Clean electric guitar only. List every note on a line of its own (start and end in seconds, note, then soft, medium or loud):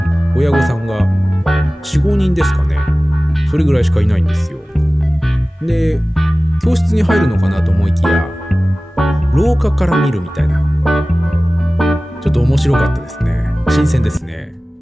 0.52 0.64 B3 medium
0.52 0.64 E4 medium
0.52 0.65 G#4 medium
1.46 1.58 A3 medium
1.46 1.58 C#4 medium
1.46 1.59 F#4 loud
2.40 2.52 A3 medium
2.40 2.52 C#4 loud
2.40 2.53 F#4 loud
3.34 3.46 A3 medium
3.34 3.46 D4 loud
3.34 3.47 F#4 loud
4.27 4.40 A3 medium
4.27 4.40 D4 medium
4.27 4.40 F#4 loud
5.21 5.34 A3 medium
5.21 5.34 D4 loud
5.21 5.34 F#4 loud
6.15 6.28 A3 medium
6.15 6.28 D4 medium
6.15 6.28 F#4 medium
7.09 7.21 B3 loud
7.09 7.22 E4 medium
7.09 7.22 G#4 loud
8.04 8.16 B3 medium
8.04 8.16 E4 medium
8.04 8.16 G#4 medium
8.97 9.09 A3 medium
8.97 9.10 C#4 medium
8.97 9.10 F#4 medium
9.91 10.03 A3 medium
9.91 10.04 C#4 medium
9.91 10.04 F#4 medium
10.85 10.97 A3 medium
10.85 10.98 D4 loud
10.85 10.98 F#4 loud
11.79 11.91 A3 medium
11.79 11.92 D4 medium
11.79 11.92 F#4 medium
12.72 12.85 A3 medium
12.72 12.85 D4 medium
12.72 12.86 F#4 loud
13.66 13.79 A3 loud
13.66 13.79 D4 medium
13.66 13.80 F#4 loud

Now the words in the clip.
う親御さんが 45人ですかね。それぐらいしかいないんですよ。で教室に入るのかなと思いきや廊下から見るみたいな。ちょっと面白かったですね。新鮮ですね。